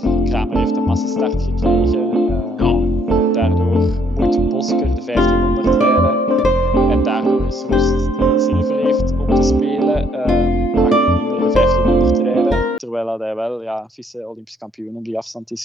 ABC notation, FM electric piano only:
X:1
M:4/4
L:1/16
Q:"Swing 16ths" 1/4=94
K:F
V:1 name="FM electric piano"
[A,CDF]3 [A,CDA]4 [A,CDA] z2 [A,CDF]3 [A,CDF] z2 | [A,CDF]3 [A,CDA]4 [A,CDA] z2 [A,CDF]3 [A,CDF] z2 | [A,CDG]3 [A,CDc]4 [A,CDc] z2 [A,CDG]3 [A,CDG] z2 | [A,CDG]3 [A,CDc]4 [A,CDc] z2 [A,CDG]3 [A,CDG] z2 |
[A,CDF]3 [A,CDA]4 [A,CDA] z2 [A,CDF]3 [A,CDF] z2 |]